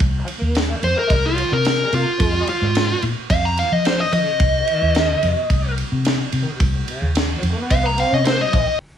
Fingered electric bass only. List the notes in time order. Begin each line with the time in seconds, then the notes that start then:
0.00 C2
0.41 D#2
0.83 F2
1.10 C2
1.52 C3
1.93 C3
2.20 F2
2.61 G#2
3.03 A#2
3.30 F2
3.72 F3
4.12 F3
4.40 C2
4.82 D#2
5.23 F2
5.50 C2
5.92 C3
6.33 C3
6.60 C2
7.02 D#2
7.42 F2
7.71 C2
8.12 C3
8.53 A#1